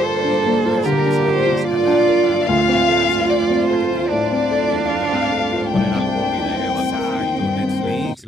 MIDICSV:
0, 0, Header, 1, 5, 480
1, 0, Start_track
1, 0, Key_signature, -2, "minor"
1, 0, Tempo, 809717
1, 1467, Time_signature, 4, 2, 24, 8
1, 2906, Tempo, 833333
1, 4777, End_track
2, 0, Start_track
2, 0, Title_t, "Violin section"
2, 0, Program_c, 0, 48
2, 0, Note_on_c, 0, 72, 67
2, 506, Note_off_c, 0, 72, 0
2, 506, Note_on_c, 0, 70, 62
2, 748, Note_off_c, 0, 70, 0
2, 749, Note_on_c, 0, 72, 71
2, 989, Note_off_c, 0, 72, 0
2, 992, Note_on_c, 0, 74, 80
2, 1459, Note_off_c, 0, 74, 0
2, 1464, Note_on_c, 0, 77, 86
2, 1945, Note_off_c, 0, 77, 0
2, 1946, Note_on_c, 0, 74, 69
2, 2183, Note_on_c, 0, 72, 58
2, 2185, Note_off_c, 0, 74, 0
2, 2418, Note_off_c, 0, 72, 0
2, 2425, Note_on_c, 0, 74, 63
2, 2905, Note_on_c, 0, 77, 65
2, 2907, Note_off_c, 0, 74, 0
2, 3382, Note_off_c, 0, 77, 0
2, 3382, Note_on_c, 0, 79, 54
2, 4777, Note_off_c, 0, 79, 0
2, 4777, End_track
3, 0, Start_track
3, 0, Title_t, "Ambient pad"
3, 0, Program_c, 1, 92
3, 0, Note_on_c, 1, 58, 64
3, 0, Note_on_c, 1, 65, 66
3, 0, Note_on_c, 1, 74, 61
3, 1446, Note_off_c, 1, 74, 0
3, 1447, Note_off_c, 1, 58, 0
3, 1447, Note_off_c, 1, 65, 0
3, 1466, Note_on_c, 1, 57, 64
3, 1466, Note_on_c, 1, 72, 66
3, 1468, Note_on_c, 1, 65, 61
3, 3361, Note_off_c, 1, 65, 0
3, 3380, Note_off_c, 1, 72, 0
3, 3382, Note_on_c, 1, 58, 57
3, 3383, Note_off_c, 1, 57, 0
3, 3383, Note_on_c, 1, 51, 56
3, 3387, Note_on_c, 1, 72, 51
3, 4777, Note_off_c, 1, 51, 0
3, 4777, Note_off_c, 1, 58, 0
3, 4777, Note_off_c, 1, 72, 0
3, 4777, End_track
4, 0, Start_track
4, 0, Title_t, "Cello"
4, 0, Program_c, 2, 42
4, 16, Note_on_c, 2, 69, 93
4, 506, Note_on_c, 2, 67, 91
4, 515, Note_off_c, 2, 69, 0
4, 976, Note_on_c, 2, 65, 102
4, 985, Note_off_c, 2, 67, 0
4, 1455, Note_off_c, 2, 65, 0
4, 1459, Note_on_c, 2, 65, 92
4, 2426, Note_on_c, 2, 62, 88
4, 2435, Note_off_c, 2, 65, 0
4, 3384, Note_off_c, 2, 62, 0
4, 3386, Note_on_c, 2, 62, 66
4, 3865, Note_on_c, 2, 60, 48
4, 3874, Note_off_c, 2, 62, 0
4, 4777, Note_off_c, 2, 60, 0
4, 4777, End_track
5, 0, Start_track
5, 0, Title_t, "Felt piano"
5, 0, Program_c, 3, 0
5, 0, Control_c, 3, 64, 127
5, 0, Note_on_c, 3, 43, 62
5, 0, Note_on_c, 3, 62, 51
5, 0, Note_on_c, 3, 65, 54
5, 0, Note_on_c, 3, 70, 53
5, 145, Note_off_c, 3, 62, 0
5, 145, Note_on_c, 3, 62, 45
5, 267, Note_on_c, 3, 58, 52
5, 291, Note_off_c, 3, 65, 0
5, 340, Note_off_c, 3, 62, 0
5, 387, Note_on_c, 3, 65, 54
5, 461, Note_off_c, 3, 58, 0
5, 486, Note_off_c, 3, 43, 0
5, 508, Note_on_c, 3, 50, 57
5, 580, Note_off_c, 3, 65, 0
5, 629, Note_on_c, 3, 62, 53
5, 701, Note_off_c, 3, 50, 0
5, 746, Note_off_c, 3, 70, 0
5, 746, Note_on_c, 3, 70, 56
5, 821, Note_off_c, 3, 62, 0
5, 866, Note_on_c, 3, 65, 52
5, 940, Note_off_c, 3, 70, 0
5, 1110, Note_on_c, 3, 62, 52
5, 1233, Note_on_c, 3, 70, 53
5, 1251, Note_off_c, 3, 65, 0
5, 1301, Note_off_c, 3, 62, 0
5, 1349, Note_on_c, 3, 65, 52
5, 1422, Note_off_c, 3, 70, 0
5, 1468, Note_off_c, 3, 65, 0
5, 1473, Note_on_c, 3, 38, 66
5, 1477, Control_c, 3, 64, 0
5, 1577, Control_c, 3, 64, 127
5, 1587, Note_on_c, 3, 60, 51
5, 1710, Note_on_c, 3, 69, 50
5, 1778, Note_off_c, 3, 60, 0
5, 1831, Note_on_c, 3, 65, 49
5, 1900, Note_off_c, 3, 69, 0
5, 2070, Note_on_c, 3, 60, 47
5, 2193, Note_on_c, 3, 69, 51
5, 2212, Note_off_c, 3, 65, 0
5, 2259, Note_off_c, 3, 60, 0
5, 2315, Note_on_c, 3, 65, 49
5, 2380, Note_off_c, 3, 69, 0
5, 2404, Note_off_c, 3, 38, 0
5, 2436, Note_on_c, 3, 45, 48
5, 2501, Note_off_c, 3, 65, 0
5, 2558, Note_on_c, 3, 60, 43
5, 2622, Note_off_c, 3, 45, 0
5, 2674, Note_on_c, 3, 69, 42
5, 2744, Note_off_c, 3, 60, 0
5, 2793, Note_on_c, 3, 65, 44
5, 2863, Note_off_c, 3, 69, 0
5, 3034, Note_on_c, 3, 60, 40
5, 3146, Note_on_c, 3, 69, 35
5, 3171, Note_off_c, 3, 65, 0
5, 3220, Note_off_c, 3, 60, 0
5, 3265, Note_on_c, 3, 65, 38
5, 3336, Note_off_c, 3, 69, 0
5, 3384, Note_off_c, 3, 65, 0
5, 3387, Note_on_c, 3, 36, 48
5, 3393, Control_c, 3, 64, 0
5, 3485, Control_c, 3, 64, 127
5, 3508, Note_on_c, 3, 60, 33
5, 3626, Note_on_c, 3, 70, 35
5, 3697, Note_off_c, 3, 60, 0
5, 3747, Note_on_c, 3, 63, 34
5, 3816, Note_off_c, 3, 70, 0
5, 3987, Note_on_c, 3, 60, 32
5, 4107, Note_on_c, 3, 70, 37
5, 4130, Note_off_c, 3, 63, 0
5, 4178, Note_off_c, 3, 60, 0
5, 4227, Note_on_c, 3, 63, 34
5, 4299, Note_off_c, 3, 70, 0
5, 4325, Note_off_c, 3, 36, 0
5, 4349, Note_on_c, 3, 43, 34
5, 4419, Note_off_c, 3, 63, 0
5, 4474, Note_on_c, 3, 60, 33
5, 4540, Note_off_c, 3, 43, 0
5, 4596, Note_on_c, 3, 70, 35
5, 4663, Note_off_c, 3, 60, 0
5, 4715, Note_on_c, 3, 63, 35
5, 4777, Note_off_c, 3, 63, 0
5, 4777, Note_off_c, 3, 70, 0
5, 4777, End_track
0, 0, End_of_file